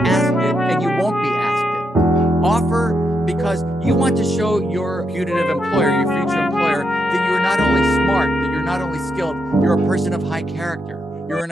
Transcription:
0.00 1.92 B2 soft
0.00 1.94 F#3 soft
0.00 0.11 C#4 medium
0.06 1.95 A3 soft
0.06 1.97 C#4 soft
0.10 0.35 D4 medium
0.10 1.94 D4 soft
0.34 0.57 E4 medium
0.55 0.83 F#4 medium
0.82 1.07 G4 medium
1.05 1.98 G#4 medium
1.95 3.85 E2 medium
1.95 3.85 E3 soft
1.95 3.85 G#3 soft
1.95 3.85 D4 soft
1.95 3.85 F#4 medium
2.90 3.66 G#4 soft
3.38 4.05 B4 soft
3.84 7.65 F#2 soft
3.84 5.72 C#3 soft
3.84 7.67 A#3 soft
3.89 7.65 F4 soft
3.89 7.68 G#4 soft
5.30 5.60 C5 medium
5.58 5.82 A4 medium
5.73 7.65 C#3 soft
5.73 7.65 G#3 soft
5.73 7.66 C#4 soft
5.73 7.66 F#4 soft
5.81 6.07 A#4 medium
6.06 6.27 C#4 medium
6.26 6.54 F4 medium
6.52 6.79 G#4 medium
6.77 9.60 A#4 medium
7.58 9.53 D2 soft
7.58 9.52 D3 soft
7.64 9.55 C4 soft
7.64 9.57 F4 soft
7.69 9.58 G#4 soft
9.52 11.41 G2 soft
9.52 11.41 D3 soft
9.57 11.41 B3 soft
9.57 11.41 F4 soft
9.62 11.41 G#4 soft
11.30 11.41 D5 medium

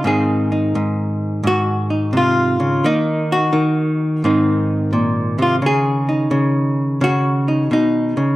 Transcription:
0.04 0.74 G#2 medium
0.04 2.83 D#3 soft
0.04 2.81 C4 soft
0.04 0.51 D#4 soft
0.04 1.45 G#4 medium
0.52 1.90 D#4 soft
0.75 1.42 G#2 medium
1.43 2.80 G#2 medium
1.43 2.15 F#4 medium
1.90 2.85 D#4 soft
2.13 2.59 C3 medium
2.17 2.85 F4 medium
2.60 2.83 C#3 medium
2.84 3.51 D#3 medium
2.84 4.20 A#3 soft
2.84 4.01 D#4 medium
3.32 5.40 F#4 medium
3.53 4.22 D#3 medium
4.24 5.60 G#2 medium
4.24 8.36 D#3 soft
4.24 5.60 C4 soft
4.24 5.60 D#4 soft
4.93 5.38 A#2 medium
5.38 5.62 C3 medium
5.38 5.55 F4 medium
5.62 6.30 C#3 medium
5.66 7.03 G#4 medium
6.09 7.47 D#4 soft
6.31 7.00 C#3 medium
7.01 7.70 C#3 medium
7.01 7.72 F#4 medium
7.48 7.71 D#4 soft
7.71 8.17 B2 medium
7.71 8.36 D#4 medium
8.17 8.36 C#3 medium

